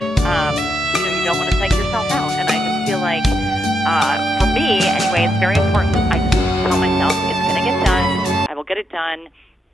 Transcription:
Already playing: G2 A3 D4 G4 C#5
0.17 D2 D5, kick, closed hi-hat
0.54 D3 E5, closed hi-hat
0.94 F#3, cross-stick, closed hi-hat
1.33 D3, closed hi-hat
1.52 kick
1.71 F#3 D5, kick, closed hi-hat
2.09 D3 F#5, closed hi-hat
2.29 cross-stick, closed hi-hat
2.48 A3, cross-stick, closed hi-hat
2.86 D3 G5, closed hi-hat
3.25 G2, kick, closed hi-hat
3.64 A3, closed hi-hat
4.02 D4, cross-stick, closed hi-hat
4.40 A3, kick, closed hi-hat
4.80 D4, snare
4.99 snare
5.17 A3, high tom
5.55 G4 D5, mid tom
5.75 mid tom
5.94 A3 F#5, floor tom
6.13 floor tom
6.32 F#2 C#3 F#3 A3 F#4 C#5, kick, crash
6.70 C#4 A5, closed hi-hat
7.09 A4, cross-stick, closed hi-hat
7.48 F#2 C#5, closed hi-hat
7.86 A4 B5, kick, closed hi-hat
8.25 F#2 A5, closed hi-hat

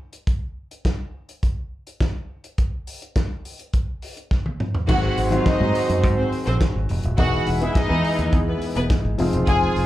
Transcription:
0.13 closed hi-hat
0.27 kick, closed hi-hat
0.71 closed hi-hat
0.85 kick, snare, closed hi-hat
1.29 closed hi-hat
1.43 kick, closed hi-hat
1.87 closed hi-hat
2.00 kick, snare, closed hi-hat
2.44 closed hi-hat
2.58 kick, closed hi-hat
2.87 open hi-hat
3.02 closed hi-hat
3.16 kick, snare, closed hi-hat
3.45 open hi-hat
3.59 closed hi-hat
3.73 kick, closed hi-hat
4.02 open hi-hat
4.17 closed hi-hat
4.31 kick, snare
4.46 high tom
4.60 mid tom
4.75 floor tom
4.88 G#1 D#3 F#3 G#3 C4 F#4 C5 F#5, kick, crash
5.17 G#1, open hi-hat
5.30 D#3 F#3 G#3 C4 F4 F#4 F5, closed hi-hat
5.46 D#4 D#5, muted fingered electric bass stroke, kick, snare, closed hi-hat
5.59 G#2 D#3 F#3 G#3 C4 F#4
5.75 open hi-hat
5.89 F#2, closed hi-hat
6.04 G#2, kick, closed hi-hat
6.17 C4 C5
6.32 open hi-hat
6.46 A#1 C4 C5, closed hi-hat
6.61 kick, snare, closed hi-hat
6.76 G#1
6.89 F1, open hi-hat
7.03 D#1, closed hi-hat
7.17 E1 E3 G#3 B3 D#4 E4 F#4 G#4 B4 F#5, kick, closed hi-hat
7.46 E1, open hi-hat
7.61 E3 G#3 B3 D#4 E4 G#4 E5, closed hi-hat
7.75 D#4 D#5, kick, snare, closed hi-hat
7.89 E2 E3 G#3 B3 D#4 G#4
8.04 open hi-hat
8.18 D#2, closed hi-hat
8.32 E2, kick, closed hi-hat
8.47 B3 B4
8.61 open hi-hat
8.75 E1 B3 B4, closed hi-hat
8.90 kick, snare, closed hi-hat
9.05 G#1
9.18 F1 F3 G#3 C4 D#4 F4 G#4 C5, open hi-hat
9.33 E1, closed hi-hat
9.47 F1 G#4 G#5, kick, closed hi-hat
9.76 F1, open hi-hat

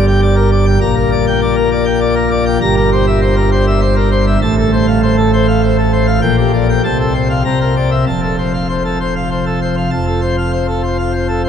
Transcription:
Already playing: G1 G2
0.07 G5
0.22 D5
0.36 A#4
0.52 D5
0.66 G5
0.81 A#1 A#2 A#5
0.96 A#4
1.11 D5
1.27 G5
1.42 D5
1.56 A#4
1.71 D5
1.85 G5
2.01 D5
2.16 A#4
2.31 D5
2.46 G5
2.61 G1 G2 A#5
2.77 A#4
2.92 C5
3.07 E5
3.22 C5
3.36 A#4
3.52 C5
3.67 E5
3.81 C5
3.96 A#4
4.12 C5
4.27 E5
4.42 A1 A2 A5
4.58 A4
4.73 C5
4.87 F5
5.03 C5
5.17 A4
5.33 C5
5.48 F5
5.63 C5
5.78 A4
5.93 C5
6.07 F5
6.22 A#1 A#2 G5
6.38 G4
6.53 D5
6.69 G5
6.84 C2 C3 A5
7.00 A4
7.14 C5
7.30 F5
7.44 C2 C3 A#5
7.61 A#4
7.76 D5
7.91 E5
8.06 F1 F2 A5
8.22 A4
8.38 C5
8.54 F5
8.69 C5
8.85 A4
9.00 C5
9.16 F5
9.31 C5
9.46 A4
9.62 C5
9.77 F5
9.91 F1 F2 A5
10.06 A4
10.22 C5
10.38 F5
10.52 C5
10.68 A4
10.83 C5
10.98 F5
11.13 C5
11.28 A4
11.44 C5

